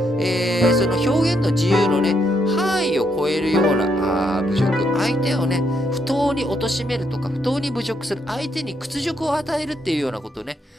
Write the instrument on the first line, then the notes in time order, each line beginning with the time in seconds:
synth keys
Already playing: A#2 A#3 D4 A4 C5
0.61 A#2 A#3 D4 A4 C5
1.70 G3 D4 F#4 A4 B4
3.53 G3 D4 F#4 A4 C#5
3.64 D5
4.58 C3 C4
4.65 D4 E4
4.72 B4